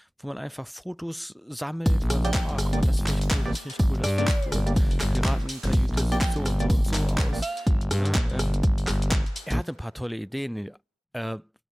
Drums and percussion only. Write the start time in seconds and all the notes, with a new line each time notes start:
1.86 kick, closed hi-hat, tambourine, shaker
2.01 shaker
2.10 cross-stick, open hi-hat, tambourine, shaker
2.24 closed hi-hat, shaker
2.34 kick, snare, clap, closed hi-hat, tambourine, shaker
2.49 closed hi-hat, shaker
2.58 cross-stick, open hi-hat, tambourine, shaker
2.73 closed hi-hat, shaker
2.83 kick, closed hi-hat, tambourine, shaker
2.97 closed hi-hat, shaker
3.07 clap, open hi-hat, tambourine, shaker
3.21 closed hi-hat, shaker
3.31 kick, snare, clap, closed hi-hat, tambourine, shaker
3.46 shaker
3.55 open hi-hat, tambourine, shaker
3.70 snare, closed hi-hat, shaker
3.79 kick, closed hi-hat, tambourine, shaker
3.94 shaker
4.04 cross-stick, open hi-hat, tambourine, shaker
4.18 closed hi-hat, shaker
4.28 kick, snare, clap, closed hi-hat, tambourine, shaker
4.42 closed hi-hat, shaker
4.52 cross-stick, open hi-hat, tambourine, shaker
4.67 closed hi-hat, shaker
4.76 kick, closed hi-hat, tambourine, shaker
4.91 open hi-hat, shaker
5.00 cross-stick, clap, open hi-hat, tambourine, shaker
5.15 closed hi-hat, shaker
5.24 kick, snare, clap, closed hi-hat, tambourine, shaker
5.39 snare, shaker
5.49 open hi-hat, shaker
5.63 snare, closed hi-hat, shaker
5.73 kick, closed hi-hat, tambourine, shaker
5.88 shaker
5.97 cross-stick, open hi-hat, tambourine, shaker
6.12 closed hi-hat, shaker
6.21 kick, snare, clap, closed hi-hat, tambourine, shaker
6.36 closed hi-hat, shaker
6.45 cross-stick, open hi-hat, tambourine, shaker
6.60 closed hi-hat, shaker
6.70 kick, closed hi-hat, tambourine, shaker
6.85 closed hi-hat, shaker
6.93 clap, open hi-hat, tambourine, shaker
7.08 closed hi-hat, shaker
7.18 kick, snare, clap, closed hi-hat, tambourine, shaker
7.33 shaker
7.42 open hi-hat, tambourine, shaker
7.57 snare, closed hi-hat, shaker
7.67 kick, closed hi-hat, shaker
7.81 closed hi-hat, shaker
7.91 cross-stick, open hi-hat, shaker
8.05 closed hi-hat, shaker
8.15 kick, clap, closed hi-hat, shaker
8.30 closed hi-hat, shaker
8.39 cross-stick, open hi-hat, shaker
8.54 closed hi-hat, shaker
8.63 kick, closed hi-hat, shaker
8.78 open hi-hat, shaker
8.87 cross-stick, clap, open hi-hat, shaker
9.02 closed hi-hat, shaker
9.12 kick, clap, closed hi-hat, shaker
9.26 closed hi-hat, shaker
9.36 open hi-hat, shaker
9.50 closed hi-hat, shaker